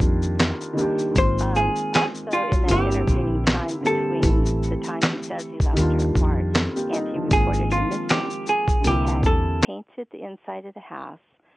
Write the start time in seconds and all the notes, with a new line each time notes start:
Already playing: D#3 G3 A#3 C4 D4 F4 A4
0.00 F2, kick, shaker
0.23 shaker
0.39 snare, clap, closed hi-hat, shaker
0.61 shaker
0.73 D#3 G3 A#3
0.78 D4 G4, shaker
0.99 shaker
1.12 D#3 G#3 A#3
1.16 G#1 C4 F4 C5, kick, closed hi-hat, shaker
1.38 shaker
1.55 G#4, shaker
1.76 shaker
1.94 G#4, snare, clap, closed hi-hat, shaker
2.15 shaker
2.31 F4, shaker
2.52 kick, shaker
2.66 D3 G3 A#3, closed hi-hat, shaker
2.70 G1 C4 E4 G4
2.91 shaker
3.08 A#1, kick, shaker
3.47 snare, clap, closed hi-hat, shaker
3.52 F4
3.69 shaker
3.81 D3 G3 A#3
3.85 C4 G4 A4, shaker
4.19 E3 G3 A3, kick, closed hi-hat, shaker
4.24 A1 C4 E4
4.46 shaker
4.63 shaker
4.84 shaker
5.02 snare, clap, closed hi-hat, shaker
5.23 shaker
5.39 shaker
5.60 kick, shaker
5.73 D#3 G3 A#3, closed hi-hat, shaker
5.78 D#2 D4 F4
5.99 shaker
6.15 F2, kick, shaker
6.54 C4 A4, snare, clap, closed hi-hat, shaker
6.76 A#3 G4, shaker
6.92 G3 D#4, shaker
7.14 F3 D4
7.27 D#3 G#3 A#3, kick, closed hi-hat, shaker
7.32 G#1 C4 F4 G#4
7.54 shaker
7.71 F4, shaker
7.92 shaker
8.09 G4, snare, clap, closed hi-hat, shaker
8.30 shaker
8.47 G#4, shaker
8.68 kick, shaker
8.81 D3 G3 A#3, closed hi-hat, shaker
8.86 C2 C4 E4 G4
9.07 shaker
9.23 E2 A4, kick, shaker